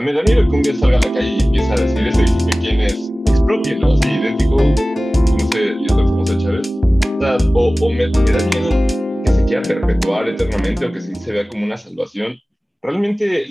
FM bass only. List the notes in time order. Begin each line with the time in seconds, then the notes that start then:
0.27 D2
0.83 B1
1.21 C2
1.39 C2
2.14 E2
3.27 D2
3.65 D3
3.83 D3
4.39 D2
4.58 D3
5.14 D2
5.89 F2
6.83 F2
7.21 D#2
7.39 D#2
8.14 F2
9.27 F2
9.65 F3
9.83 F3
10.39 F2
10.58 F3
10.77 F3
11.14 F2
11.70 G2
11.89 D#2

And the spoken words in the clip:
me da miedo que un día salga a la calle y empiece a decir, ese edificio, ¿quién es? Expropienlo, así, idéntico, como ese video tan famoso de Chávez. O sea, o, me, me, da miedo que se quiera perpetuar eternamente o que sí se vea como una salvación. Realmente